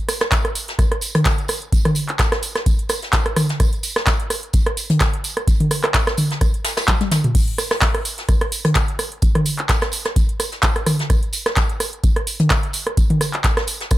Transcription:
0.09 cross-stick, open hi-hat, tambourine
0.20 cross-stick, snare, closed hi-hat
0.32 kick, snare, clap, closed hi-hat, tambourine
0.45 cross-stick, closed hi-hat
0.55 open hi-hat, tambourine
0.68 snare, closed hi-hat
0.79 kick, cross-stick, closed hi-hat, tambourine
0.92 cross-stick, closed hi-hat
1.01 open hi-hat, tambourine
1.15 cross-stick, closed hi-hat, mid tom
1.25 kick, snare, clap, closed hi-hat, tambourine
1.38 closed hi-hat
1.48 cross-stick, open hi-hat, tambourine
1.62 closed hi-hat
1.72 kick, closed hi-hat, tambourine
1.85 cross-stick, closed hi-hat, mid tom
1.95 open hi-hat, tambourine
2.09 clap, closed hi-hat
2.19 kick, cross-stick, snare, clap, closed hi-hat, tambourine
2.32 cross-stick, snare, closed hi-hat
2.42 open hi-hat, tambourine
2.56 cross-stick, snare, closed hi-hat
2.66 kick, closed hi-hat, tambourine
2.79 closed hi-hat
2.89 cross-stick, open hi-hat, tambourine
3.02 snare, closed hi-hat
3.13 kick, snare, clap, closed hi-hat, tambourine
3.26 cross-stick, closed hi-hat
3.36 cross-stick, open hi-hat, mid tom, tambourine
3.49 snare, closed hi-hat
3.60 kick, cross-stick, closed hi-hat, tambourine
3.73 closed hi-hat
3.83 open hi-hat, tambourine
3.96 cross-stick, snare, closed hi-hat
4.07 kick, snare, clap, closed hi-hat, tambourine
4.20 closed hi-hat
4.30 cross-stick, open hi-hat, tambourine
4.43 closed hi-hat
4.53 kick, closed hi-hat, tambourine
4.66 cross-stick, closed hi-hat
4.77 open hi-hat, tambourine
4.90 closed hi-hat, mid tom
5.00 kick, cross-stick, snare, clap, closed hi-hat, tambourine
5.13 closed hi-hat
5.24 open hi-hat, tambourine
5.37 cross-stick, closed hi-hat
5.48 kick, closed hi-hat, tambourine
5.60 closed hi-hat, mid tom
5.71 cross-stick, open hi-hat, tambourine
5.84 cross-stick, clap, closed hi-hat
5.94 kick, snare, clap, closed hi-hat, tambourine
6.07 cross-stick, snare, closed hi-hat
6.17 open hi-hat, mid tom, tambourine
6.31 snare, closed hi-hat
6.41 kick, cross-stick, closed hi-hat, tambourine
6.54 closed hi-hat
6.64 snare, open hi-hat, tambourine
6.77 cross-stick, snare, closed hi-hat, tambourine
6.88 kick, snare, clap, closed hi-hat
7.00 snare, closed hi-hat, high tom
7.11 snare, open hi-hat, mid tom, tambourine
7.24 closed hi-hat, mid tom
7.35 kick, closed hi-hat, crash, tambourine
7.48 closed hi-hat
7.58 cross-stick, open hi-hat, tambourine
7.71 cross-stick, snare, closed hi-hat
7.81 kick, snare, clap, closed hi-hat, tambourine
7.95 cross-stick, closed hi-hat
8.05 open hi-hat, tambourine
8.18 snare, closed hi-hat
8.29 kick, cross-stick, closed hi-hat, tambourine
8.41 cross-stick, closed hi-hat
8.52 open hi-hat, tambourine
8.65 cross-stick, closed hi-hat, mid tom
8.75 kick, snare, clap, closed hi-hat, tambourine
8.88 closed hi-hat
8.99 cross-stick, open hi-hat, tambourine
9.12 closed hi-hat
9.22 kick, closed hi-hat, tambourine
9.35 cross-stick, closed hi-hat, mid tom
9.45 open hi-hat, tambourine
9.59 clap, closed hi-hat
9.69 kick, cross-stick, snare, clap, closed hi-hat, tambourine
9.81 cross-stick, snare, closed hi-hat
9.92 open hi-hat, tambourine
10.05 cross-stick, snare, closed hi-hat
10.16 kick, closed hi-hat, tambourine
10.29 closed hi-hat
10.40 cross-stick, open hi-hat, tambourine
10.52 snare, closed hi-hat
10.62 kick, snare, clap, closed hi-hat, tambourine
10.76 cross-stick, closed hi-hat
10.86 cross-stick, open hi-hat, mid tom, tambourine
10.99 snare, closed hi-hat
11.10 kick, cross-stick, closed hi-hat, tambourine
11.23 closed hi-hat
11.33 open hi-hat, tambourine
11.46 cross-stick, snare, closed hi-hat
11.57 kick, snare, clap, closed hi-hat, tambourine
11.69 closed hi-hat
11.80 cross-stick, open hi-hat, tambourine
11.93 closed hi-hat
12.04 kick, closed hi-hat, tambourine
12.16 cross-stick, closed hi-hat
12.27 open hi-hat, tambourine
12.40 closed hi-hat, mid tom
12.50 kick, cross-stick, snare, clap, closed hi-hat, tambourine
12.63 closed hi-hat
12.73 open hi-hat, tambourine
12.87 cross-stick, closed hi-hat
12.97 kick, closed hi-hat, tambourine
13.10 closed hi-hat, mid tom
13.21 cross-stick, open hi-hat, tambourine
13.34 clap, closed hi-hat
13.44 kick, snare, clap, closed hi-hat, tambourine
13.57 cross-stick, snare, closed hi-hat
13.67 open hi-hat, tambourine
13.81 snare, closed hi-hat
13.91 kick, cross-stick, closed hi-hat, tambourine

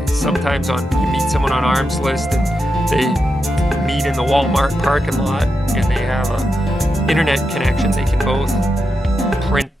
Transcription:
Already playing: D3 E3 D4 C5 E6
0.07 D3, kick, cabasa
0.21 F3, mid tom, cabasa
0.35 F2, cross-stick, cabasa
0.50 A3, kick
0.63 C3, cabasa
0.77 cabasa
0.91 D2 D3 E3 A5, kick, mid tom, cabasa
1.06 F3
1.20 cabasa
1.34 A3, kick
1.47 C3 F5, cross-stick, cabasa
1.61 mid tom
1.75 D3, cabasa
1.90 F3, cabasa
2.04 F5, cabasa
2.18 A3
2.31 A1 C3, kick, mid tom, cabasa
2.45 cabasa
2.59 D3 A5, cabasa
2.74 F3
2.87 cabasa
3.01 A3, mid tom, cabasa
3.15 D2 C3 G5, kick, cabasa
3.43 D3 F5, cabasa
3.57 F3, kick, cabasa
3.71 cross-stick, mid tom, cabasa
3.85 A3, cross-stick
4.00 C3, cabasa
4.14 cabasa
4.28 D3, cabasa
4.42 F3, mid tom
4.56 D4, kick, cabasa
4.70 A1 F3, cabasa
4.84 A3, cross-stick, cabasa
4.98 D4, kick
5.12 D4, mid tom, cabasa
5.25 G2 C3, cabasa
5.40 G1 B2 G3 B4 D5 F5, kick, cabasa
5.55 D5
5.68 G3 F5, mid tom, cabasa
5.82 F3 A5, kick, cabasa
5.96 D5, cross-stick, cabasa
6.11 G3 D5
6.24 B2 D5, cabasa
6.38 F5, mid tom, cabasa
6.52 G3 A5, cabasa
6.67 F3 D5
6.80 D2 D5, kick, cabasa
6.95 G3 D5, cabasa
7.09 B2 F5, cross-stick, mid tom, cabasa
7.23 A5
7.36 G3 D5, cabasa
7.50 F3 D5, cabasa
7.65 G1 D5, kick, cabasa
7.78 G3 F5, mid tom
7.92 B2 A5, cabasa
8.07 D5, kick, cabasa
8.20 G3 D5, cross-stick, cabasa
8.34 F3 D5, cross-stick
8.48 F5, mid tom, cabasa
8.63 G3 A5, cabasa
8.77 B2 D5, cabasa
8.91 D5
9.05 G3 D5, kick
9.19 F3 F5, mid tom, cabasa
9.32 B1 A5, cross-stick, cabasa
9.46 G3 D5, kick

